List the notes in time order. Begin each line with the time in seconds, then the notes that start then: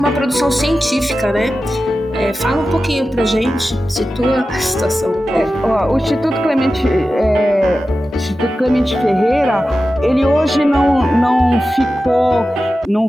Already playing: D2
0.06 B3 D4 F#4 A4 B4 D5
0.32 C2 F#2 B3 D4 F#4 B4
0.45 G#1
0.57 A1 A2 A3 C4 E4 A4 D5
0.84 A3 C4 E4 B4
0.97 A1
1.10 A3 C4 E4 A4 C5 E5
1.35 G1 G2 A3 C4 E4 B4
1.50 A3 F#4
1.61 A1 A3 B3 C4 E4 G4 A4
1.75 C4 A4
1.87 B1 A3 C4 E4 A4
2.12 A3 C4 E4 A4 C5 E5
2.38 A1 G2 A3 C4 E4 A4 A#4 C5 E5
2.53 F1
2.65 F#1 F#2 A#3 C#4 E4 F#4
2.92 A#3 C#4 E4 F#4
3.06 F#1
3.17 A#3 C#4 E4 F#4 A#4 E5
3.43 E1 E2 A#3 C#4 E4 G#4
3.70 F#1 A#3 C#4 E4 G#4
3.96 G#1 A#3 C#4 E4 F#4
4.10 G#3 E4
4.21 A#3 C#4 E4 F#4 A#4 E5
4.37 G#4
4.48 F#1 E2 A#3 C#4 E4 G#4 A#4
4.53 F#4
4.62 D#1 E4 C#5
4.74 E1 A2 A3 C#4 E4 G4
4.79 A4
5.01 A3 C#4 E4 F#4
5.14 E1
5.26 A3 C#4 E4 G4 A4 C#5 E5
5.53 F#1 G2 A3 C#4 E4 G4
5.79 G1 A3 C#4 E4 G4
6.05 A1 A3 C#4 E4 A4
6.31 A3 C#4 E4 G4 C#5 E5
6.57 G1 G2 A3 C#4 E4 F#4 G4 C#5 E5
6.70 C#2
6.83 D2 A3 D4 F#4 A4
7.10 A3 D4 F#4 A4
7.22 D2
7.35 A3 D4 F#4 A4 D5 F#5
7.49 muted upright bass stroke
7.61 C2 E2 A3 D4 F#4 C5
7.88 D2 A3 D4 F#4 A4
8.12 E2 A3 D4 F#4 A4
8.39 A3 D4 F#4 A4 D5 F#5
8.64 D2 A3 D4 F#4 A4
8.69 D5
8.78 C#2
8.90 D2 A3 D4 F#4 A4
8.96 F#5
9.17 A3 D4 F#4 A4
9.30 D2
9.44 A3 D4 F#4 A4 D5 F#5
9.48 E5
9.70 C2 F#2 A3 D4 F#4 C5
9.95 D2 A3 D4 F#4 A4 D5
10.22 E2 A3 C4 D4 F#4 A4
10.35 E4 C5
10.48 A3 D4 F#4 A4 D5 F#5
10.62 C4 A4
10.73 D2 F#2 A3 D4 F#4 A4 D5 F#5
10.87 D#2
10.99 E2 E4 F#4 G4 B4 A5
11.26 E4 F#4 G4 A4
11.39 E2
11.52 E4 F#4 G4 B4 D5 F#5 G5
11.78 D2 E4 F#4 G4 B4
12.04 E2 E4 F#4 G4 B4 E5
12.30 F#2 E4 F#4 G4 B4
12.56 E4 F#4 G4 B4 E5 F#5